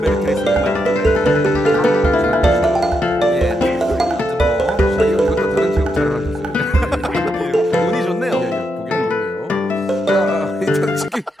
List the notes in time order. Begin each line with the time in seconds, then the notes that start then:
Already playing: F3 A4 B4
0.06 G2 B4, calabash thump
0.16 calabash click
0.28 C5
0.37 G5
0.46 D5 F5
0.56 F5, calabash thump, calabash click
0.66 G2 E5
0.75 D5, calabash click
0.85 B4 E5
0.96 C5
1.05 A4 B4, calabash thump
1.15 A4, calabash click
1.25 D3 A4 B4, calabash click
1.35 B4, calabash click
1.45 G4 A4
1.54 G4, calabash thump
1.65 F4 A4
1.74 G4, calabash click
1.84 B3 A4 B4
1.94 G4, calabash click
2.04 F4, calabash thump
2.13 E4
2.24 F4
2.33 E4, calabash click
2.43 F3 A4 D5, calabash thump
2.53 calabash click
2.63 D5 E5
2.75 G5
2.82 F5
2.92 calabash thump, calabash click
3.02 F3 A4
3.12 calabash click
3.22 D5
3.41 C5, calabash thump
3.51 calabash click
3.61 C4 C5, calabash click
3.71 calabash click
3.81 E5
3.91 calabash thump
4.00 F5
4.11 calabash click
4.19 A4
4.30 calabash click
4.40 B4 D5, calabash thump
4.60 C5
4.69 calabash click
4.79 G2 G4 B4, calabash thump
4.98 A4 E5
5.19 B4
5.28 calabash thump, calabash click
5.37 G2 B4
5.57 G4 E5
5.77 calabash thump, calabash click
5.86 calabash click
5.96 D3 D4, calabash click
6.25 calabash thump
6.35 calabash click
6.45 calabash click
6.55 B3 B4
6.74 C5, calabash thump
7.04 calabash click
7.14 F3 C5
7.34 D5
7.54 A4
7.73 F3 A4 B4
7.93 D5
8.32 C4 C5
8.52 E5
8.91 A4
9.10 B4
9.50 G2 D5
9.70 E5
9.89 C5
10.07 G2 B4 D5
10.28 E5
10.67 D3 G4
10.88 F5